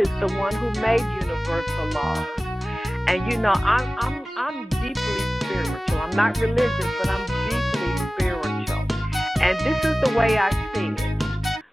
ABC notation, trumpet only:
X:1
M:5/8
L:1/8
Q:1/4=129
K:Blyd
V:1 name="Trumpet"
D G G F G | A B2 A2 | F G A F E | F3 z2 |
z B2 A F | G E z c A- | A B c A G | F2 z2 f |
d3 G2- | G3 z f |]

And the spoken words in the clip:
is the one who made universal laws. And you know, I'm I'm I'm deeply spiritual. I'm not religious, but I'm deeply spiritual. And this is the way I see it.